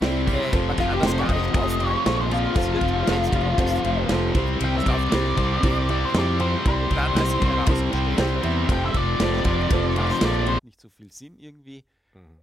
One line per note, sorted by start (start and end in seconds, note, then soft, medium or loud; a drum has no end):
0.00 0.36 C2 medium
0.00 0.26 C3 medium
0.00 0.51 C3 medium
0.00 0.27 G3 medium
0.00 0.28 G3 medium
0.00 0.27 C4 loud
0.00 0.27 C4 medium
0.00 0.43 E4 medium
0.00 0.43 C5 medium
0.00 0.44 D5 loud
0.00 0.50 G5 medium
0.00 snare loud
0.00 open hi-hat medium
0.05 0.25 E4 medium
0.26 0.52 G3 medium
0.26 0.52 C4 medium
0.26 0.51 E4 medium
0.26 kick medium
0.26 open hi-hat medium
0.52 0.72 F1 medium
0.52 0.78 F2 medium
0.52 0.77 C3 medium
0.52 0.78 F3 loud
0.52 0.94 F4 medium
0.52 0.94 A4 medium
0.52 0.94 C5 medium
0.52 kick loud
0.52 ride loud
0.78 0.98 F1 medium
0.78 1.01 F2 medium
0.78 1.01 C3 medium
0.78 1.02 F3 medium
0.78 0.93 F4 medium
0.78 kick medium
0.78 ride medium
0.93 1.05 G4 medium
1.01 1.23 F1 medium
1.01 1.27 F2 medium
1.01 1.27 C3 loud
1.01 1.28 F3 medium
1.01 1.44 F4 medium
1.01 1.45 A4 medium
1.01 1.45 C5 medium
1.01 snare loud
1.01 ride medium
1.06 1.29 F2 medium
1.06 1.30 F3 medium
1.06 1.18 C5 medium
1.17 1.88 D#5 medium
1.17 snare soft
1.28 1.49 F1 medium
1.28 1.52 F2 medium
1.28 1.52 C3 medium
1.28 1.52 F3 medium
1.28 kick medium
1.28 ride medium
1.53 1.94 F1 medium
1.53 1.78 F2 medium
1.53 1.78 C3 loud
1.53 1.79 F3 loud
1.53 1.95 F4 medium
1.53 1.95 A4 medium
1.53 1.96 C5 medium
1.53 kick loud
1.53 ride medium
1.79 2.04 F2 medium
1.79 2.05 C3 medium
1.79 2.05 F3 medium
1.79 ride medium
1.88 2.17 C#5 medium
2.05 2.46 A#1 medium
2.05 2.29 F2 medium
2.05 2.30 C3 medium
2.05 2.30 F3 medium
2.05 2.47 F4 medium
2.05 2.47 A4 medium
2.05 2.47 C5 medium
2.05 snare loud
2.05 ride medium
2.21 2.32 C5 medium
2.30 2.55 F2 medium
2.30 2.56 C3 medium
2.30 2.56 F3 medium
2.30 2.55 F4 medium
2.30 ride medium
2.55 2.76 F1 medium
2.55 2.80 F2 medium
2.55 2.81 C3 medium
2.55 2.81 F3 loud
2.55 2.98 F4 medium
2.55 4.06 F4 medium
2.55 2.98 A4 medium
2.55 2.98 C5 medium
2.55 kick loud
2.55 ride medium
2.81 3.02 F1 medium
2.81 3.05 F2 medium
2.81 3.06 C3 medium
2.81 3.06 F3 medium
2.81 kick medium
2.81 ride medium
3.06 3.28 F1 medium
3.06 3.30 F2 medium
3.06 3.31 C3 medium
3.06 3.32 F3 loud
3.06 3.49 F4 medium
3.06 3.49 A4 medium
3.06 3.49 C5 medium
3.06 snare loud
3.06 ride medium
3.20 snare soft
3.32 3.53 F1 medium
3.32 3.56 F2 medium
3.32 3.57 C3 medium
3.32 3.57 F3 medium
3.32 kick medium
3.32 ride medium
3.57 3.78 F1 medium
3.57 3.83 F2 medium
3.57 3.83 C3 loud
3.57 3.84 F3 loud
3.57 4.00 F4 medium
3.57 4.00 A4 medium
3.57 4.00 C5 medium
3.57 kick loud
3.57 ride loud
3.84 4.04 F1 medium
3.84 4.09 F2 medium
3.84 4.09 C3 medium
3.84 4.10 F3 medium
3.84 ride medium
4.09 4.30 F1 medium
4.09 4.34 F2 medium
4.09 4.32 C3 loud
4.09 4.34 F3 medium
4.09 4.36 F4 medium
4.09 4.36 A4 medium
4.09 4.34 C5 medium
4.09 snare loud
4.09 ride medium
4.33 4.55 C2 medium
4.33 4.59 C3 medium
4.33 4.60 G3 medium
4.33 4.60 C4 loud
4.33 4.97 E4 medium
4.33 4.97 G4 medium
4.33 4.97 C5 loud
4.33 kick loud
4.33 ride medium
4.59 4.81 C2 medium
4.59 4.85 C3 medium
4.59 4.86 G3 loud
4.59 4.86 C4 medium
4.59 ride medium
4.65 4.76 G5 loud
4.77 4.88 E5 medium
4.86 5.07 C2 medium
4.86 5.10 C3 medium
4.86 5.10 G3 medium
4.86 5.11 C4 medium
4.86 5.88 D5 loud
4.86 kick medium
4.86 ride medium
5.10 5.33 C2 medium
5.10 5.36 C3 medium
5.10 5.37 G3 loud
5.10 5.37 C4 loud
5.10 5.54 E4 medium
5.10 5.54 G4 medium
5.10 snare loud
5.10 ride medium
5.15 5.55 C5 medium
5.25 snare soft
5.37 5.57 C2 medium
5.37 5.61 C3 medium
5.37 5.62 G3 medium
5.37 5.63 C4 medium
5.37 kick medium
5.37 ride medium
5.62 6.03 C2 medium
5.62 5.88 C3 loud
5.62 5.89 G3 loud
5.62 5.90 C4 loud
5.62 6.05 E4 medium
5.62 6.05 G4 medium
5.62 6.05 C5 medium
5.62 kick loud
5.62 ride loud
5.89 6.14 C3 medium
5.89 6.14 G3 medium
5.89 6.16 C4 medium
5.89 6.05 D5 medium
5.89 ride medium
6.05 6.16 C5 medium
6.14 6.54 F2 medium
6.14 6.38 C3 medium
6.14 6.39 G3 medium
6.14 6.40 C4 loud
6.14 6.56 E4 medium
6.14 6.56 G4 medium
6.14 6.57 C5 medium
6.14 snare loud
6.14 ride medium
6.19 6.40 D5 medium
6.40 6.63 C3 medium
6.40 6.64 G3 medium
6.40 6.65 C4 loud
6.40 6.65 C5 medium
6.40 ride medium
6.64 6.85 C2 medium
6.64 6.89 C3 loud
6.64 6.89 G3 loud
6.64 6.90 C4 medium
6.64 7.06 E4 medium
6.64 7.07 G4 medium
6.64 7.66 C5 loud
6.64 7.08 D5 medium
6.64 kick loud
6.64 ride medium
6.90 7.11 C2 medium
6.90 7.15 C3 medium
6.90 7.15 G3 medium
6.90 7.16 C4 medium
6.90 kick medium
6.90 ride medium
7.15 7.35 C2 medium
7.15 7.39 C3 medium
7.15 7.40 G3 medium
7.15 7.41 C4 loud
7.15 7.58 E4 medium
7.15 7.58 G4 medium
7.15 snare loud
7.15 ride medium
7.19 7.59 C5 medium
7.30 snare soft
7.41 7.62 C2 medium
7.41 7.65 C3 medium
7.41 7.65 G3 medium
7.41 7.66 C4 loud
7.41 7.67 C6 medium
7.41 kick medium
7.41 ride medium
7.66 7.87 C2 medium
7.66 7.90 C3 medium
7.66 7.90 G3 loud
7.66 7.92 C4 loud
7.66 8.09 E4 medium
7.66 8.09 G4 medium
7.66 8.09 C5 medium
7.66 7.92 A5 medium
7.66 kick loud
7.66 ride loud
7.91 8.13 C2 medium
7.91 8.15 C3 medium
7.91 8.15 G3 medium
7.91 8.17 C4 medium
7.91 8.17 G5 medium
7.91 ride medium
8.16 8.38 C2 medium
8.16 8.40 C3 medium
8.16 8.41 G3 loud
8.16 8.42 C4 loud
8.16 8.59 E4 medium
8.16 8.60 G4 medium
8.16 8.60 C5 loud
8.16 8.42 G5 medium
8.16 snare loud
8.16 ride medium
8.41 8.64 E2 medium
8.41 8.67 C3 medium
8.41 8.67 G3 medium
8.41 10.60 C4 medium
8.41 8.68 E5 medium
8.41 ride medium
8.67 8.89 F1 medium
8.67 8.93 F2 medium
8.67 8.94 C3 loud
8.67 8.94 F3 loud
8.67 9.10 F4 medium
8.67 9.11 A4 medium
8.67 9.11 C5 medium
8.67 kick loud
8.67 ride loud
8.72 8.83 G5 loud
8.86 8.97 E5 medium
8.94 9.14 F1 medium
8.94 9.19 F2 medium
8.94 9.19 C3 medium
8.94 9.21 F3 medium
8.94 9.95 D5 loud
8.94 kick medium
8.94 ride medium
9.19 9.40 F1 medium
9.19 9.43 F2 medium
9.19 9.44 C3 medium
9.19 9.44 F3 loud
9.19 9.61 F4 medium
9.19 9.61 A4 medium
9.19 9.62 C5 medium
9.19 snare loud
9.19 ride medium
9.33 snare soft
9.44 9.65 F1 medium
9.44 9.69 F2 medium
9.44 9.70 C3 medium
9.44 9.70 F3 medium
9.44 kick medium
9.44 ride medium
9.70 10.11 F1 medium
9.70 9.95 F2 loud
9.70 9.96 C3 loud
9.70 9.96 F3 loud
9.70 10.12 F4 medium
9.70 10.13 A4 medium
9.70 10.13 C5 loud
9.70 kick loud
9.70 ride loud
9.96 10.20 F2 medium
9.96 10.21 C3 medium
9.96 10.22 F3 medium
9.96 ride medium
10.01 10.11 D5 medium
10.11 10.25 C5 medium
10.21 10.60 A#1 medium
10.21 10.46 F2 medium
10.21 10.46 C3 medium
10.21 10.47 F3 loud
10.21 10.60 F4 medium
10.21 10.60 A4 medium
10.21 10.60 C5 medium
10.21 10.48 D5 medium
10.21 snare loud
10.21 ride medium
10.46 10.60 F2 medium
10.46 10.60 C3 medium
10.46 10.60 F3 medium
10.46 10.60 C5 medium
10.46 ride medium